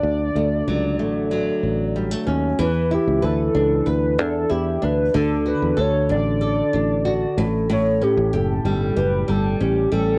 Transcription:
<<
  \new Staff \with { instrumentName = "Soft synth lead" } { \time 4/4 \key d \major \tempo 4 = 94 d''2. r4 | b'8 g'8 a'4 b'8 a'8 g'8 b'8 | a'8 b'8 cis''8 d''2 r8 | cis''8 g'8 a'4 b'8 a'8 g'8 a'8 | }
  \new Staff \with { instrumentName = "Nylon-string guitar" } { \time 4/4 \key d \major r8 a8 fis8 a8 fis4 g16 a16 cis'8 | e8 e'8 b'8 d'8 b'8 d'8 e'8 d'8 | d8 fis'8 a'8 d'8 a'8 d'8 fis'8 a,8 | a,8 cis'8 g'8 g8 g'8 g8 cis'8 g8 | }
  \new Staff \with { instrumentName = "Fingered electric bass" } { \clef bass \time 4/4 \key d \major d,8 d,8 cis,8 a,,4 a,,4 ees,8 | e,8. cis,16 d,8 cis,8 d,8 e,8 e,8 d,8 | d,8. e,16 d,8 a,,4 a,,4 a,,8~ | a,,8. a,,16 fis,,8 g,,8 fis,,8 g,,8 a,,8 a,,8 | }
>>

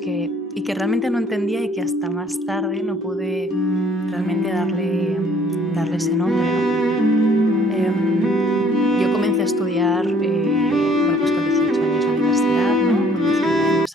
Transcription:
<<
  \new Staff \with { instrumentName = "Vibraphone" } { \time 7/8 \key e \minor \tempo 4 = 121 d'8 fis'8 d'8 e'8 fis'8 g'8 g'8 | d'8 fis'8 d'8 e'8 fis'8 g'8 g'8 | d'8 fis'8 d'8 e'8 fis'8 g'8 g'8 | d'8 fis'8 d'8 e'8 fis'8 g'8 g'8 |
d'8 g'8 e'8 fis'8 e'8 g'8 g'8 | d'8 g'8 e'8 fis'8 e'8 g'8 g'8 | d'8 g'8 e'8 fis'8 e'8 g'8 g'8 | d'8 g'8 e'8 fis'8 e'8 g'8 g'8 | }
  \new Staff \with { instrumentName = "Cello" } { \time 7/8 \key e \minor r2. r8 | r2. r8 | fis4. g4 fis4 | e2 b4. |
a4 g4. b4 | b4. r4 g4 | b8 d'4 d'4 b4 | b4. g8 d'8 e'4 | }
>>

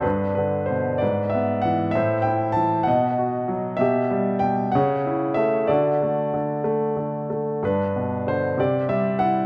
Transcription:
<<
  \new Staff \with { instrumentName = "Grand piano" } { \time 6/8 \key g \major \tempo 4. = 64 << { b'8 b'8 c''8 d''8 e''8 fis''8 | e''8 g''8 a''8 fis''4 r8 | e''4 g''8 fis''4 e''8 | d''4 r2 |
b'4 c''8 d''8 e''8 fis''8 | } \\ { d'4. b'4. | c''4. dis''4. | g'4. cis''4. | fis'4. r4. |
d'4. g'4. | } >> }
  \new Staff \with { instrumentName = "Grand piano" } { \clef bass \time 6/8 \key g \major g,8 d8 b,8 gis,8 b8 e8 | a,8 e'8 e8 b,8 fis'8 fis8 | b,8 g8 b,8 cis8 e'8 a8 | d8 a8 d8 a8 d8 a8 |
g,8 b,8 d8 c8 g8 e'8 | }
>>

